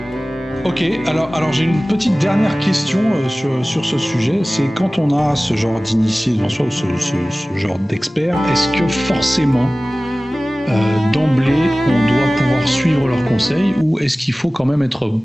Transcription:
0.00 2.02 G1 medium
0.00 0.17 B2 medium
0.00 1.66 G3 medium
0.00 2.02 D4 soft
0.00 2.02 F4 soft
0.00 0.11 B4 medium
0.12 0.91 C3 medium
0.12 0.89 B4 medium
0.50 1.28 D3 medium
0.91 1.27 B2 medium
0.91 2.02 B4 medium
1.29 1.85 B2 medium
1.29 1.67 F3 soft
1.67 2.06 G3 medium
2.06 5.15 A1 medium
2.06 5.17 A2 medium
2.06 4.01 C5 medium
2.10 2.89 D3 medium
2.46 5.19 C4 soft
2.84 3.48 C3 medium
2.84 4.39 A3 medium
3.24 4.78 G4 medium
3.46 3.64 A2 medium
3.62 5.14 E3 medium
3.66 4.25 A2 medium
4.02 5.14 C5 medium
4.23 4.42 G2 medium
4.40 4.97 A2 medium
4.40 5.14 A3 medium
4.79 5.14 G4 soft
5.18 8.29 A#1 medium
5.18 8.28 A#2 medium
5.18 7.14 A4 medium
5.22 5.62 F2 medium
5.57 8.28 D4 soft
5.61 5.98 A2 medium
6.00 6.35 A2 medium
6.37 6.46 D3 medium
6.37 7.93 F4 medium
6.44 6.55 C3 medium
6.54 7.96 D3 medium
6.76 8.29 F3 medium
7.15 8.33 A4 medium
7.55 8.29 A#3 medium
7.94 8.29 F4 soft
8.33 11.42 C2 medium
8.33 11.42 C3 medium
8.33 8.73 G3 medium
8.33 8.89 D4 medium
8.33 9.12 E4 medium
8.33 9.92 G4 medium
8.33 11.42 A4 medium
8.33 9.52 B4 medium
8.74 10.69 G3 medium
8.95 9.48 C4 medium
9.14 10.30 E4 medium
9.52 10.35 B3 medium
9.52 11.42 B4 medium
9.92 11.43 G4 medium
10.31 10.71 D4 medium
10.31 11.07 E4 medium
10.70 11.85 G3 medium
10.70 11.14 E4 medium
11.09 11.42 E4 medium
11.13 11.51 C4 medium
11.46 13.81 B1 medium
11.46 13.81 B2 medium
11.46 13.81 G4 medium
11.50 11.91 E4 loud
11.86 13.81 G3 medium
11.86 12.69 D4 loud
12.25 13.42 D4 medium
12.65 13.04 C4 medium
12.65 13.81 B4 medium
13.02 13.80 F4 medium
13.07 13.28 B3 medium
13.26 13.47 A3 medium
13.42 13.81 B3 medium
13.42 13.81 D4 medium

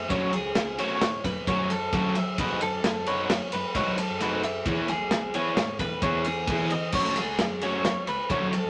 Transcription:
0.00 0.11 E5 medium
0.09 0.21 F#2 loud
0.09 0.33 F#3 loud
0.09 0.32 A3 medium
0.09 0.31 C#4 loud
0.09 0.31 F#4 loud
0.09 0.34 C#5 loud
0.09 kick loud
0.09 ride loud
0.33 0.55 C#2 loud
0.33 0.80 G#4 medium
0.33 muted overdriven electric guitar stroke medium
0.33 ride medium
0.55 0.77 C#2 medium
0.55 muted overdriven electric guitar stroke soft
0.55 snare loud
0.55 ride loud
0.78 1.01 F#3 medium
0.78 1.01 A3 medium
0.78 1.01 C#4 loud
0.78 1.02 F#4 loud
0.78 1.25 C#5 medium
0.78 ride medium
1.01 1.23 A2 loud
1.01 muted overdriven electric guitar stroke medium
1.01 snare loud
1.01 ride loud
1.24 1.35 F#2 medium
1.24 1.48 B4 medium
1.24 muted overdriven electric guitar stroke medium
1.24 kick medium
1.24 snare soft
1.24 ride medium
1.47 1.89 F#2 loud
1.47 1.70 F#3 medium
1.47 1.71 A3 medium
1.47 1.70 C#4 medium
1.47 1.70 F#4 medium
1.47 1.71 C#5 medium
1.47 kick loud
1.47 snare soft
1.47 ride loud
1.70 2.16 A4 medium
1.70 muted overdriven electric guitar stroke medium
1.70 ride medium
1.93 2.40 F#3 medium
1.93 2.16 F#3 loud
1.93 2.16 A3 loud
1.93 2.16 C#4 loud
1.93 2.16 F#4 loud
1.93 kick loud
1.93 snare soft
1.93 ride loud
2.15 2.39 E5 medium
2.15 muted overdriven electric guitar stroke medium
2.15 ride medium
2.38 2.49 F#2 loud
2.38 2.62 A3 loud
2.38 2.62 D#4 loud
2.38 2.61 F#4 loud
2.38 2.61 B4 loud
2.38 2.62 D#5 loud
2.38 kick loud
2.38 ride loud
2.61 2.82 F#2 loud
2.61 3.08 A4 medium
2.61 muted overdriven electric guitar stroke medium
2.61 ride medium
2.84 3.26 F#2 medium
2.84 muted overdriven electric guitar stroke soft
2.84 snare loud
2.84 ride loud
3.06 3.30 A3 medium
3.06 3.30 D#4 medium
3.06 3.31 F#4 medium
3.06 3.30 B4 loud
3.06 3.53 C#5 medium
3.06 ride medium
3.30 3.40 F#2 loud
3.30 muted overdriven electric guitar stroke soft
3.30 snare loud
3.30 ride loud
3.52 3.63 F#2 medium
3.52 3.76 B4 medium
3.52 muted overdriven electric guitar stroke medium
3.52 ride medium
3.74 3.85 G#3 loud
3.74 3.98 A3 medium
3.74 3.98 D#4 medium
3.74 3.97 F#4 loud
3.74 3.97 B4 loud
3.74 3.99 C#5 medium
3.74 kick loud
3.74 snare soft
3.74 ride loud
3.86 4.07 F#3 loud
3.98 4.44 A4 medium
3.98 muted overdriven electric guitar stroke medium
3.98 ride medium
4.10 4.63 F#2 medium
4.20 4.44 A3 medium
4.20 4.44 D#4 loud
4.20 4.44 F#4 loud
4.20 4.43 B4 loud
4.20 ride loud
4.43 4.67 E5 medium
4.43 muted overdriven electric guitar stroke medium
4.43 ride medium
4.66 4.76 E2 loud
4.66 4.89 E3 loud
4.66 4.89 B3 loud
4.66 4.89 E4 loud
4.66 4.88 G#4 loud
4.66 4.89 C#5 loud
4.66 kick loud
4.66 ride loud
4.88 5.10 B1 loud
4.88 5.35 G#4 medium
4.88 muted overdriven electric guitar stroke medium
4.88 snare soft
4.88 ride medium
5.11 5.33 B1 medium
5.11 muted overdriven electric guitar stroke soft
5.11 snare loud
5.11 ride loud
5.34 5.58 E3 medium
5.34 5.58 B3 medium
5.34 5.58 E4 loud
5.34 5.57 G#4 medium
5.34 5.80 C#5 medium
5.34 ride medium
5.57 5.78 G#2 medium
5.57 muted overdriven electric guitar stroke soft
5.57 snare loud
5.57 ride loud
5.79 5.90 E2 loud
5.79 6.03 B4 medium
5.79 muted overdriven electric guitar stroke medium
5.79 kick medium
5.79 snare soft
5.79 ride medium
6.02 6.44 E2 loud
6.02 6.26 E3 medium
6.02 6.26 B3 loud
6.02 6.26 E4 medium
6.02 6.25 G#4 medium
6.02 6.26 C#5 medium
6.02 kick loud
6.02 ride loud
6.24 6.71 G#4 medium
6.24 muted overdriven electric guitar stroke medium
6.24 ride medium
6.47 6.94 E3 medium
6.47 6.72 E3 medium
6.47 6.72 B3 loud
6.47 6.72 E4 loud
6.47 6.71 G#4 loud
6.47 kick loud
6.47 ride loud
6.70 6.94 D#5 medium
6.70 muted overdriven electric guitar stroke medium
6.70 ride medium
6.92 7.04 F#2 loud
6.92 7.17 F#3 loud
6.92 7.17 A3 loud
6.92 7.17 C#4 loud
6.92 7.16 F#4 loud
6.92 7.17 C#5 loud
6.92 kick loud
6.92 crash loud
7.16 7.38 C#2 medium
7.16 7.63 G#4 medium
7.16 muted overdriven electric guitar stroke medium
7.16 snare soft
7.16 ride medium
7.38 7.81 F#2 medium
7.38 muted overdriven electric guitar stroke soft
7.38 snare loud
7.38 ride loud
7.61 7.84 F#3 medium
7.61 7.84 A3 medium
7.61 7.85 C#4 loud
7.61 7.85 F#4 loud
7.61 8.08 C#5 medium
7.61 snare soft
7.61 ride medium
7.85 7.95 F#2 loud
7.85 muted overdriven electric guitar stroke soft
7.85 snare loud
7.85 ride loud
8.07 8.18 C#2 medium
8.07 8.31 B4 medium
8.07 muted overdriven electric guitar stroke medium
8.07 ride medium
8.30 8.41 D#3 medium
8.30 8.53 F#3 medium
8.30 8.53 A3 medium
8.30 8.53 C#4 loud
8.30 8.52 F#4 medium
8.30 8.53 C#5 medium
8.30 kick loud
8.30 snare soft
8.30 ride loud
8.42 8.62 F#3 loud
8.53 8.69 A4 medium
8.53 muted overdriven electric guitar stroke medium
8.53 ride medium
8.64 8.69 F#2 loud

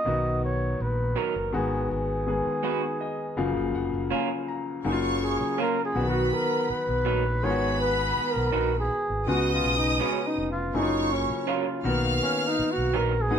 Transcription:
0.00 0.44 D#5 loud
0.05 0.72 B1 medium
0.05 1.23 D#3 medium
0.05 1.24 F#3 medium
0.05 1.24 B3 medium
0.05 1.24 F#4 medium
0.44 0.83 C#5 medium
0.80 1.13 A#1 medium
0.80 1.19 B4 medium
1.16 1.33 F#3 medium
1.16 1.33 B3 medium
1.16 1.34 D#4 medium
1.16 1.34 A#4 medium
1.16 1.55 A#4 medium
1.36 1.52 F#1 medium
1.52 1.86 G#1 medium
1.52 2.12 D#3 medium
1.52 2.12 G#3 medium
1.52 2.12 B3 medium
1.52 2.12 F#4 medium
1.52 1.90 G#4 medium
1.91 2.40 G#1 medium
1.91 4.08 G#4 medium
2.26 3.11 D#3 medium
2.26 3.11 G#3 medium
2.26 3.12 B3 medium
2.26 3.12 G#4 medium
2.46 muted fingered electric bass stroke soft
2.63 2.81 B3 medium
2.63 2.81 D#4 medium
2.63 2.81 F#4 medium
2.63 2.81 B4 medium
3.01 3.35 D#5 medium
3.37 3.54 F#1 medium
3.37 4.50 C#3 medium
3.37 4.50 F3 medium
3.37 4.50 F#3 medium
3.37 4.50 A#3 medium
3.37 3.72 F5 medium
3.57 3.73 F#1 medium
3.75 3.91 F1 medium
3.75 4.09 F#5 medium
3.94 4.10 F#1 medium
4.11 4.28 A#3 medium
4.11 4.28 C#4 medium
4.11 4.28 F4 medium
4.11 4.29 A#4 medium
4.11 4.45 G#5 medium
4.48 4.82 A#5 medium
4.84 5.34 F#1 medium
4.84 5.95 C#3 medium
4.84 5.93 F#3 medium
4.84 5.96 A#3 medium
4.84 4.92 D#4 medium
4.84 5.57 C#5 medium
4.84 5.57 C#6 medium
4.92 5.99 F4 medium
5.23 5.61 G#4 medium
5.41 muted fingered electric bass stroke soft
5.58 5.76 A#3 medium
5.58 5.76 C#4 medium
5.58 5.76 F4 medium
5.58 5.76 A#4 medium
5.58 5.84 A#4 medium
5.84 6.07 G#4 medium
5.95 6.28 B1 medium
5.95 6.02 D3 medium
5.95 7.13 F#3 medium
5.95 7.04 B3 medium
5.95 7.13 B3 medium
5.95 7.14 F#4 medium
5.95 7.04 B5 medium
6.01 7.16 D#3 medium
6.08 6.35 F#4 medium
6.33 6.72 A#4 medium
6.70 7.45 B4 loud
6.70 muted fingered electric bass stroke soft
6.88 7.07 B1 medium
7.05 7.39 A#1 medium
7.05 7.23 F#3 medium
7.05 7.23 B3 medium
7.05 7.23 D#4 medium
7.05 7.23 A#4 medium
7.43 8.09 G#1 medium
7.43 8.61 D#3 medium
7.43 8.61 G#3 medium
7.43 8.87 B3 medium
7.43 8.61 B3 medium
7.43 7.50 F4 medium
7.43 7.80 C#5 loud
7.43 8.87 B5 loud
7.51 8.64 F#4 medium
7.81 8.32 B4 medium
8.17 muted fingered electric bass stroke soft
8.30 8.79 A#4 medium
8.36 8.52 B1 medium
8.52 8.86 A#1 medium
8.52 8.70 B3 medium
8.52 8.70 D#4 medium
8.52 8.70 F#4 medium
8.52 8.71 B4 medium
8.79 9.30 G#4 medium
9.10 9.25 G#1 medium
9.26 9.60 C#2 loud
9.26 10.39 C#3 medium
9.26 10.39 G#3 medium
9.26 10.39 B3 medium
9.26 9.34 F4 medium
9.26 9.52 F#4 medium
9.26 10.35 D#5 medium
9.26 10.35 D#6 loud
9.34 10.43 F#4 medium
9.53 9.75 F4 medium
9.64 9.97 B1 medium
9.77 10.03 D#4 medium
10.00 10.17 G#3 medium
10.00 10.17 C#4 medium
10.00 10.28 C#4 medium
10.00 10.18 F#4 medium
10.00 10.18 B4 medium
10.26 10.50 D#4 medium
10.38 10.70 F1 medium
10.52 10.78 F4 medium
10.74 11.23 F#1 medium
10.74 11.84 C#3 medium
10.74 11.85 F#3 medium
10.74 11.83 A#3 medium
10.74 11.14 D#4 medium
10.74 10.81 E4 medium
10.74 11.46 C#5 medium
10.74 11.46 C#6 medium
10.82 11.88 F4 medium
11.12 11.50 C#4 medium
11.30 muted fingered electric bass stroke soft
11.47 11.65 F#3 medium
11.47 11.65 C#4 medium
11.47 11.65 F4 medium
11.47 11.85 F4 medium
11.47 11.65 A#4 medium
11.84 12.17 B1 medium
11.84 13.02 D#3 medium
11.84 13.02 A#3 medium
11.84 13.02 B3 medium
11.84 13.02 F#4 medium
11.84 12.93 F5 medium
11.84 12.92 F6 medium
12.22 12.49 C#4 medium
12.47 12.73 D#4 medium
12.59 muted fingered electric bass stroke soft
12.71 12.98 F#4 medium
12.78 12.93 B1 medium
12.94 13.32 A#1 loud
12.94 13.11 F#3 medium
12.94 13.11 B3 medium
12.94 13.12 D#4 medium
12.94 13.12 A#4 medium
12.94 13.23 A#4 loud
13.22 13.38 G#4 loud
13.31 13.38 G#1 loud
13.31 13.38 F#3 medium
13.31 13.38 B3 medium
13.31 13.38 D#4 medium
13.31 13.38 G#4 medium
13.31 13.38 D#5 medium
13.31 13.38 D#6 medium

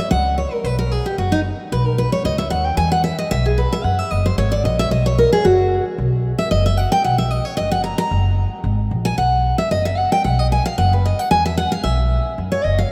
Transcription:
0.00 0.10 E5 loud
0.11 0.44 C#2 loud
0.11 0.36 F#5 loud
0.38 0.53 C#5 medium
0.53 0.64 A#4 medium
0.64 0.97 B1 medium
0.64 0.78 B4 loud
0.79 0.91 A#4 medium
0.91 1.05 G#4 medium
1.06 1.18 G4 medium
1.18 1.51 F#1 medium
1.18 1.32 F#4 medium
1.32 1.39 D#4 medium
1.72 2.05 B1 medium
1.72 1.86 B4 medium
1.86 1.98 A#4 loud
1.98 2.12 B4 medium
2.12 2.24 C#5 medium
2.24 2.47 C#2 medium
2.24 2.38 D#5 medium
2.38 2.50 E5 medium
2.50 2.74 D#2 medium
2.50 2.65 F#5 medium
2.65 2.77 G5 loud
2.77 3.10 E2 medium
2.77 2.91 G#5 loud
2.92 3.03 F#5 loud
3.04 3.18 E5 loud
3.19 3.31 D#5 medium
3.31 3.64 B1 medium
3.31 3.45 E5 loud
3.46 3.58 G#4 medium
3.58 3.72 B4 medium
3.73 3.84 E5 loud
3.84 4.01 F#2 medium
3.84 3.99 F#5 loud
3.99 4.11 E5 medium
4.11 4.34 F#1 medium
4.11 4.25 D#5 medium
4.26 4.38 C5 medium
4.38 4.61 G#1 medium
4.38 4.52 C#5 medium
4.52 4.64 D5 loud
4.64 4.87 A#1 medium
4.64 4.79 D#5 medium
4.79 4.91 E5 loud
4.91 5.24 B1 medium
4.91 5.05 D#5 medium
5.06 5.18 C#5 loud
5.18 5.32 A#4 loud
5.33 5.44 G#4 loud
5.45 5.77 F#1 medium
5.45 5.83 F#4 medium
5.98 6.31 B1 medium
6.38 6.51 E5 loud
6.51 6.84 F#1 medium
6.51 6.65 D#5 loud
6.66 6.77 E5 loud
6.77 6.91 F#5 medium
6.92 7.04 G5 loud
7.04 7.38 B1 medium
7.04 7.18 F#5 medium
7.18 7.31 E5 loud
7.31 7.45 D#5 loud
7.45 7.56 C#5 medium
7.57 7.90 F#1 medium
7.57 7.71 D#5 loud
7.71 7.83 F#5 loud
7.84 7.97 A#5 medium
7.98 8.60 A#5 loud
8.11 8.44 F#1 medium
8.64 8.87 G#1 medium
8.91 9.14 A#1 medium
9.05 9.17 G#5 loud
9.18 9.51 B1 medium
9.18 9.56 F#5 loud
9.58 9.71 E5 loud
9.71 10.04 F#1 medium
9.71 9.85 D#5 medium
9.85 9.98 E5 medium
9.98 10.12 F#5 medium
10.12 10.24 G5 loud
10.24 10.57 B1 medium
10.24 10.39 F#5 medium
10.39 10.46 D#5 loud
10.52 10.65 G#5 loud
10.66 10.77 F5 loud
10.78 11.11 F#1 medium
10.78 10.92 F#5 loud
10.93 11.05 B4 medium
11.05 11.19 D#5 medium
11.19 11.30 F#5 loud
11.31 11.64 E2 medium
11.31 11.45 G#5 loud
11.46 11.57 E5 loud
11.57 11.71 F#5 loud
11.72 11.83 F5 loud
11.84 12.17 B1 medium
11.84 12.34 E5 medium
12.38 12.54 F#2 medium
12.52 12.64 C#5 medium
12.64 12.87 F#1 medium
12.64 12.78 D#5 medium
12.79 12.91 F5 medium

